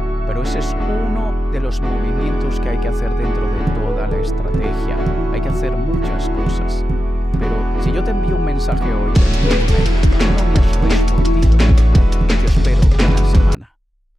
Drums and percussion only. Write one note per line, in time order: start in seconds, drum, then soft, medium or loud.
3.67 high conga medium
4.11 high conga medium
4.54 high conga medium
5.06 high conga medium
5.50 high conga medium
5.94 high conga medium
6.46 high conga medium
6.89 high conga medium
7.34 high conga medium
7.86 high conga medium
8.28 high conga medium
8.72 high conga medium
9.15 kick loud
9.15 closed hi-hat loud
9.15 crash loud
9.15 ride medium
9.15 high conga medium
9.33 closed hi-hat medium
9.33 ride medium
9.33 shaker medium
9.43 high conga medium
9.51 snare loud
9.51 closed hi-hat loud
9.51 ride medium
9.60 shaker soft
9.68 kick medium
9.68 cross-stick soft
9.68 snare soft
9.68 closed hi-hat medium
9.68 open hi-hat medium
9.68 shaker medium
9.78 high conga loud
9.86 closed hi-hat loud
9.86 ride medium
9.95 snare soft
10.03 kick loud
10.03 closed hi-hat medium
10.03 ride medium
10.03 high conga medium
10.03 shaker medium
10.12 cross-stick soft
10.12 snare medium
10.12 closed hi-hat soft
10.21 snare loud
10.21 closed hi-hat loud
10.21 ride medium
10.30 snare medium
10.30 high conga medium
10.38 open hi-hat medium
10.38 ride medium
10.38 shaker medium
10.56 kick loud
10.56 closed hi-hat medium
10.56 ride loud
10.56 high conga loud
10.73 closed hi-hat medium
10.73 ride medium
10.73 shaker medium
10.82 snare soft
10.82 high conga medium
10.90 snare loud
10.90 closed hi-hat loud
10.90 ride medium
11.00 shaker soft
11.08 closed hi-hat medium
11.08 ride medium
11.08 shaker medium
11.18 high conga loud
11.25 closed hi-hat loud
11.25 ride medium
11.42 kick medium
11.42 snare soft
11.42 closed hi-hat medium
11.42 ride medium
11.42 high conga medium
11.42 shaker medium
11.52 closed hi-hat soft
11.60 snare loud
11.60 closed hi-hat loud
11.60 ride medium
11.69 kick loud
11.69 high conga medium
11.78 cross-stick medium
11.78 snare soft
11.78 open hi-hat medium
11.78 ride medium
11.78 shaker medium
11.95 kick loud
11.95 closed hi-hat medium
11.95 ride loud
11.95 high conga loud
12.12 closed hi-hat medium
12.12 ride medium
12.12 shaker medium
12.21 high conga medium
12.30 snare loud
12.30 closed hi-hat medium
12.30 ride medium
12.39 shaker soft
12.47 kick medium
12.47 cross-stick soft
12.47 snare soft
12.47 closed hi-hat medium
12.47 open hi-hat medium
12.47 shaker medium
12.57 high conga loud
12.64 closed hi-hat medium
12.64 ride medium
12.74 snare soft
12.82 kick loud
12.82 closed hi-hat medium
12.82 ride medium
12.82 high conga medium
12.82 shaker medium
12.91 cross-stick soft
12.91 snare medium
12.91 closed hi-hat soft
12.99 snare loud
12.99 closed hi-hat medium
12.99 ride medium
13.08 snare medium
13.08 high conga loud
13.17 open hi-hat medium
13.17 ride medium
13.17 shaker medium
13.35 kick loud
13.35 closed hi-hat medium
13.35 ride medium
13.35 high conga loud